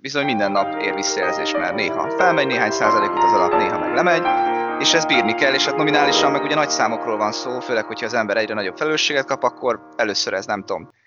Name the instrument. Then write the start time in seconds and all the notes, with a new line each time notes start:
grand piano
0.22 D#2 G5
0.40 G3
0.57 D#4 F5
0.74 A#4
0.90 G4
1.07 A#4
1.22 G4 D#5
1.40 D#4
1.54 D#2 D5
1.72 G3
1.88 E4
2.04 A#4
2.19 G4 C5
2.36 A#4
2.52 G4
2.69 E4
2.84 F2 C6
3.02 F3
3.17 F4 A#5
3.36 G#4
3.52 F2 A5
3.70 D#3
3.88 F4
4.06 C5
4.25 A#2 G5
4.46 A#3
4.69 D#4
4.91 D#5
5.14 A#2 F5
5.39 D3
5.65 G#4
5.89 D#2 B4
5.94 A#2
5.99 G3
6.04 A#3
6.09 D#4
6.14 G4 D#5